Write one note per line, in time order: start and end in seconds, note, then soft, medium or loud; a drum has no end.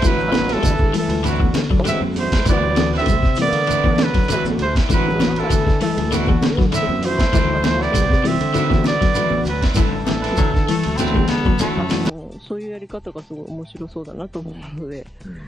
0.02 0.55 A1 loud
0.02 0.25 D3 medium
0.02 0.71 E3 medium
0.02 0.20 F#3 medium
0.02 0.71 A3 medium
0.02 0.20 C4 medium
0.02 0.71 D4 medium
0.02 0.20 E4 medium
0.02 0.71 F#4 medium
0.02 kick medium
0.02 ride bell medium
0.02 low conga medium
0.02 shekere medium
0.06 0.55 F#3 loud
0.06 0.20 B4 loud
0.06 0.54 B4 loud
0.21 muted clean electric guitar stroke soft
0.32 0.56 E3 medium
0.32 muted clean electric guitar stroke soft
0.32 snare medium
0.32 ride bell medium
0.32 high conga loud
0.32 shekere soft
0.48 0.62 C4 soft
0.48 0.62 B4 medium
0.48 muted clean electric guitar stroke medium
0.48 snare soft
0.48 ride bell medium
0.48 high conga medium
0.53 0.96 E3 loud
0.53 0.96 A4 loud
0.62 0.86 D3 medium
0.62 0.77 D3 loud
0.62 muted clean electric guitar stroke soft
0.62 kick medium
0.62 ride bell medium
0.62 shekere loud
0.79 0.92 D3 loud
0.79 kick medium
0.93 1.17 E3 medium
0.93 open hi-hat medium
0.93 low conga medium
0.93 shekere soft
0.98 1.25 E3 medium
0.98 1.24 A4 medium
1.08 1.47 D2 medium
1.08 muted clean electric guitar stroke medium
1.08 ride bell medium
1.08 low conga medium
1.23 1.36 D3 medium
1.23 1.50 E3 medium
1.23 1.40 F#3 medium
1.23 1.50 A3 medium
1.23 1.39 C4 medium
1.23 1.50 D4 medium
1.23 1.39 E4 medium
1.23 1.50 A4 medium
1.23 1.39 B4 medium
1.23 ride bell medium
1.23 shekere medium
1.27 1.58 D3 medium
1.27 1.58 F#4 medium
1.40 1.63 E3 medium
1.40 muted clean electric guitar stroke soft
1.40 kick medium
1.40 high conga medium
1.54 1.94 D3 medium
1.54 muted clean electric guitar stroke soft
1.54 snare medium
1.54 ride bell medium
1.54 high conga loud
1.54 shekere soft
1.70 1.79 E3 medium
1.70 1.82 F#3 medium
1.70 1.79 A3 medium
1.70 1.79 D4 medium
1.70 1.79 F#4 medium
1.70 kick medium
1.84 2.08 D3 medium
1.84 2.03 E3 medium
1.84 2.01 F#3 medium
1.84 2.03 A3 medium
1.84 2.01 C4 medium
1.84 2.02 D4 medium
1.84 2.01 E4 medium
1.84 2.03 F#4 medium
1.84 2.00 B4 medium
1.84 snare soft
1.84 ride bell medium
1.84 shekere medium
1.88 2.01 C4 medium
1.88 2.01 E5 loud
2.01 2.27 F#2 medium
2.01 muted clean electric guitar stroke soft
2.01 high conga medium
2.15 2.34 E3 medium
2.15 2.34 A3 medium
2.15 2.34 D4 medium
2.15 2.34 F#4 medium
2.15 muted clean electric guitar stroke soft
2.15 open hi-hat medium
2.15 high conga medium
2.15 shekere soft
2.19 2.46 A3 medium
2.19 2.46 C5 medium
2.32 2.47 C4 soft
2.32 2.47 E4 soft
2.32 2.47 B4 medium
2.32 kick medium
2.32 snare medium
2.32 ride bell medium
2.45 2.98 D2 loud
2.45 2.69 D3 medium
2.45 3.14 E3 medium
2.45 2.63 F#3 medium
2.45 3.14 A3 medium
2.45 2.63 C4 medium
2.45 3.15 D4 medium
2.45 2.62 E4 medium
2.45 3.15 F#4 medium
2.45 2.62 B4 medium
2.45 kick medium
2.45 ride bell medium
2.45 low conga loud
2.45 shekere medium
2.49 2.92 B3 medium
2.49 2.91 D5 loud
2.63 muted clean electric guitar stroke soft
2.76 2.99 E3 medium
2.76 muted clean electric guitar stroke soft
2.76 snare medium
2.76 ride bell medium
2.76 high conga loud
2.76 shekere soft
2.93 3.08 C4 soft
2.93 3.36 C4 medium
2.93 3.08 E4 medium
2.93 3.07 B4 medium
2.93 snare soft
2.97 3.37 E5 loud
3.06 3.21 C2 loud
3.06 3.29 D3 medium
3.06 muted clean electric guitar stroke soft
3.06 kick medium
3.06 ride bell medium
3.06 shekere medium
3.23 3.49 C3 medium
3.23 kick medium
3.23 snare soft
3.37 3.61 E3 medium
3.37 4.03 B3 medium
3.37 open hi-hat medium
3.37 low conga medium
3.37 shekere soft
3.42 4.05 D5 loud
3.52 4.31 D3 medium
3.52 muted clean electric guitar stroke soft
3.52 ride bell medium
3.66 3.80 D3 medium
3.66 3.76 E3 medium
3.66 3.85 F#3 medium
3.66 3.76 A3 medium
3.66 3.85 C4 medium
3.66 3.77 D4 medium
3.66 3.85 E4 medium
3.66 3.77 A4 medium
3.66 3.84 B4 medium
3.66 ride bell medium
3.66 shekere medium
3.84 4.07 E3 medium
3.84 4.09 E3 medium
3.84 4.09 A3 medium
3.84 4.09 D4 medium
3.84 4.10 A4 medium
3.84 muted clean electric guitar stroke medium
3.84 kick medium
3.84 high conga medium
3.98 4.31 F#3 medium
3.98 muted clean electric guitar stroke soft
3.98 snare medium
3.98 ride bell medium
3.98 high conga loud
3.98 shekere soft
4.04 4.32 B4 loud
4.14 4.26 F#3 medium
4.14 kick medium
4.14 snare soft
4.14 ride bell medium
4.28 4.52 D3 medium
4.28 4.64 E3 medium
4.28 4.46 F#3 medium
4.28 4.63 A3 medium
4.28 4.46 C4 medium
4.28 4.63 D4 medium
4.28 4.45 E4 medium
4.28 4.64 F#4 medium
4.28 4.45 B4 medium
4.28 4.45 B4 loud
4.28 ride bell medium
4.28 shekere loud
4.33 4.46 F#3 medium
4.45 4.57 A1 medium
4.45 muted clean electric guitar stroke soft
4.45 high conga medium
4.59 4.73 D2 loud
4.59 4.75 C5 medium
4.59 muted clean electric guitar stroke soft
4.59 ride bell medium
4.59 shekere soft
4.64 4.77 A3 medium
4.75 4.90 C4 soft
4.75 4.90 E4 medium
4.75 4.90 B4 medium
4.75 kick medium
4.75 snare medium
4.75 ride bell medium
4.89 5.42 A1 loud
4.89 5.12 D3 medium
4.89 5.59 E3 medium
4.89 5.07 F#3 medium
4.89 5.59 A3 medium
4.89 5.07 C4 medium
4.89 5.59 D4 medium
4.89 5.06 E4 medium
4.89 5.59 F#4 medium
4.89 5.06 B4 medium
4.89 kick medium
4.89 ride bell medium
4.89 low conga medium
4.89 shekere loud
4.93 5.42 F#3 medium
4.93 5.41 B4 loud
5.07 muted clean electric guitar stroke soft
5.20 5.43 E3 medium
5.20 muted clean electric guitar stroke soft
5.20 snare medium
5.20 ride bell soft
5.20 high conga loud
5.20 shekere soft
5.36 5.83 E3 medium
5.36 5.52 C4 soft
5.36 5.51 E4 medium
5.36 5.82 A4 medium
5.36 5.51 B4 medium
5.36 ride bell soft
5.50 5.64 D3 loud
5.50 5.74 D3 medium
5.50 muted clean electric guitar stroke soft
5.50 kick medium
5.50 ride bell medium
5.50 shekere medium
5.66 5.79 D3 loud
5.66 kick medium
5.66 snare soft
5.81 6.04 E3 medium
5.81 6.16 E3 medium
5.81 6.16 A4 medium
5.81 open hi-hat medium
5.81 low conga medium
5.81 shekere soft
5.97 6.36 D2 medium
5.97 muted clean electric guitar stroke soft
5.97 ride bell medium
5.97 low conga medium
6.09 6.24 D3 medium
6.09 6.37 E3 medium
6.09 6.28 F#3 medium
6.09 6.37 A3 medium
6.09 6.28 C4 medium
6.09 6.37 D4 medium
6.09 6.37 E4 medium
6.09 6.27 E4 medium
6.09 6.27 B4 medium
6.09 snare soft
6.09 ride bell soft
6.09 high conga medium
6.09 shekere medium
6.14 6.48 D3 medium
6.14 6.47 F#4 medium
6.27 6.51 E3 medium
6.27 muted clean electric guitar stroke medium
6.27 kick medium
6.27 high conga medium
6.41 6.82 D3 medium
6.41 muted clean electric guitar stroke soft
6.41 snare medium
6.41 ride bell medium
6.41 high conga loud
6.41 shekere soft
6.56 6.65 E3 medium
6.56 6.69 F#3 medium
6.56 6.65 A3 medium
6.56 6.66 D4 medium
6.56 6.66 F#4 medium
6.56 kick medium
6.56 snare soft
6.71 6.96 D3 medium
6.71 6.90 E3 medium
6.71 6.89 F#3 medium
6.71 6.90 A3 medium
6.71 6.88 C4 medium
6.71 6.90 D4 medium
6.71 6.90 E4 medium
6.71 6.87 E4 medium
6.71 muted clean electric guitar stroke medium
6.71 ride bell medium
6.71 shekere loud
6.75 7.07 C4 medium
6.75 7.07 E5 loud
6.88 7.15 F#2 medium
6.88 muted clean electric guitar stroke soft
6.88 high conga medium
7.01 7.20 E3 medium
7.01 7.20 A3 medium
7.01 7.20 D4 medium
7.01 7.21 F#4 medium
7.01 7.84 C5 loud
7.01 muted clean electric guitar stroke soft
7.01 open hi-hat medium
7.01 shekere soft
7.05 7.83 A3 medium
7.18 7.32 C4 soft
7.18 7.32 E4 medium
7.18 7.32 B4 medium
7.18 kick medium
7.18 snare medium
7.18 ride bell medium
7.32 7.86 D2 loud
7.32 7.56 D3 medium
7.32 8.01 E3 medium
7.32 7.49 F#3 medium
7.32 8.02 A3 medium
7.32 7.48 C4 medium
7.32 8.02 D4 medium
7.32 8.02 E4 medium
7.32 7.48 E4 medium
7.32 7.48 B4 medium
7.32 kick medium
7.32 ride bell medium
7.32 low conga medium
7.32 shekere medium
7.49 muted clean electric guitar stroke soft
7.64 7.87 E3 medium
7.64 muted clean electric guitar stroke soft
7.64 snare medium
7.64 ride bell medium
7.64 high conga loud
7.64 shekere soft
7.80 8.28 B3 loud
7.80 7.95 C4 soft
7.80 7.93 E4 medium
7.80 8.29 D5 loud
7.80 muted clean electric guitar stroke medium
7.80 snare soft
7.94 8.08 C2 loud
7.94 8.17 D3 medium
7.94 muted clean electric guitar stroke soft
7.94 kick medium
7.94 ride bell medium
7.94 shekere medium
8.10 8.37 C3 medium
8.10 kick medium
8.10 snare soft
8.24 8.47 E3 medium
8.24 8.87 C4 medium
8.24 8.87 E5 loud
8.24 open hi-hat medium
8.24 low conga medium
8.24 shekere soft
8.41 9.19 D3 loud
8.41 muted clean electric guitar stroke soft
8.41 ride bell medium
8.54 8.67 D3 medium
8.54 8.64 E3 medium
8.54 8.71 F#3 medium
8.54 8.64 A3 medium
8.54 8.70 C4 medium
8.54 8.64 D4 medium
8.54 8.70 E4 medium
8.54 8.64 F#4 medium
8.54 8.70 B4 medium
8.54 ride bell medium
8.54 shekere medium
8.68 8.95 E3 medium
8.68 8.94 E3 medium
8.68 8.95 A3 medium
8.68 8.95 D4 medium
8.68 8.95 F#4 medium
8.68 muted clean electric guitar stroke soft
8.68 kick medium
8.68 snare soft
8.68 high conga medium
8.84 9.44 D5 loud
8.84 muted clean electric guitar stroke soft
8.84 snare medium
8.84 ride bell medium
8.84 high conga loud
8.84 shekere soft
8.88 9.44 B3 medium
9.01 9.12 F#3 medium
9.01 kick medium
9.01 snare soft
9.01 ride bell medium
9.14 9.39 D3 medium
9.14 9.49 E3 medium
9.14 9.31 F#3 medium
9.14 9.50 A3 medium
9.14 9.31 C4 medium
9.14 9.50 D4 medium
9.14 9.30 E4 medium
9.14 9.50 F#4 medium
9.14 9.30 B4 medium
9.14 ride bell medium
9.14 shekere medium
9.30 9.44 A1 medium
9.30 muted clean electric guitar stroke soft
9.30 high conga medium
9.45 9.60 D2 loud
9.45 9.61 F#3 medium
9.45 muted clean electric guitar stroke soft
9.45 ride bell medium
9.45 shekere soft
9.49 9.63 B4 medium
9.61 9.75 C4 medium
9.61 9.75 E4 medium
9.61 9.76 B4 medium
9.61 kick medium
9.61 snare medium
9.61 ride bell medium
9.75 10.29 A1 loud
9.75 10.00 D3 loud
9.75 10.45 E3 medium
9.75 9.93 F#3 medium
9.75 10.45 A3 medium
9.75 9.91 C4 medium
9.75 10.45 D4 medium
9.75 9.91 E4 medium
9.75 10.45 A4 medium
9.75 9.90 B4 medium
9.75 kick medium
9.75 ride bell medium
9.75 low conga medium
9.75 shekere medium
9.79 11.57 E3 medium
9.79 11.57 A4 medium
9.92 muted clean electric guitar stroke soft
10.05 10.31 E3 medium
10.05 muted clean electric guitar stroke soft
10.05 snare medium
10.05 ride bell medium
10.05 high conga loud
10.05 shekere soft
10.22 10.37 C4 soft
10.22 10.37 E4 medium
10.22 10.37 B4 medium
10.22 snare soft
10.22 ride bell medium
10.37 10.52 D3 loud
10.37 10.62 D3 medium
10.37 10.51 F#3 medium
10.37 muted clean electric guitar stroke soft
10.37 kick medium
10.37 ride bell medium
10.37 shekere medium
10.54 10.67 D3 loud
10.54 kick medium
10.54 snare soft
10.68 10.92 E3 medium
10.68 10.98 A3 medium
10.68 snare soft
10.68 open hi-hat medium
10.68 low conga medium
10.68 shekere soft
10.83 11.24 D2 medium
10.83 muted clean electric guitar stroke medium
10.83 ride bell medium
10.97 11.12 D3 medium
10.97 11.25 E3 loud
10.97 11.15 F#3 medium
10.97 11.25 A3 medium
10.97 11.31 C4 loud
10.97 11.15 C4 medium
10.97 11.25 D4 medium
10.97 11.15 E4 loud
10.97 11.25 F#4 loud
10.97 11.15 B4 loud
10.97 ride bell medium
10.97 high conga medium
10.97 shekere loud
11.14 11.39 E3 medium
11.14 muted clean electric guitar stroke medium
11.14 kick medium
11.14 high conga medium
11.28 11.70 D3 medium
11.28 11.62 B3 loud
11.28 muted clean electric guitar stroke soft
11.28 snare medium
11.28 ride bell medium
11.28 high conga medium
11.28 shekere soft
11.44 11.53 E3 medium
11.44 11.57 F#3 medium
11.44 11.53 A3 medium
11.44 11.53 D4 medium
11.44 11.54 A4 loud
11.44 kick medium
11.44 high conga loud
11.59 11.83 D3 medium
11.59 11.78 E3 medium
11.59 11.77 F#3 medium
11.59 11.78 A3 medium
11.59 12.10 A3 medium
11.59 11.77 C4 medium
11.59 11.78 D4 medium
11.59 11.76 E4 medium
11.59 11.78 F#4 loud
11.59 11.76 B4 medium
11.59 snare medium
11.59 ride bell medium
11.59 low conga medium
11.59 shekere loud
11.77 12.03 F#2 medium
11.77 muted clean electric guitar stroke soft
11.89 12.08 E3 medium
11.89 12.08 A3 medium
11.89 12.08 D4 medium
11.89 12.08 F#4 loud
11.89 muted clean electric guitar stroke soft
11.89 snare medium
11.89 open hi-hat medium
11.89 low conga medium
11.89 shekere soft
12.05 ride bell medium
12.05 low conga loud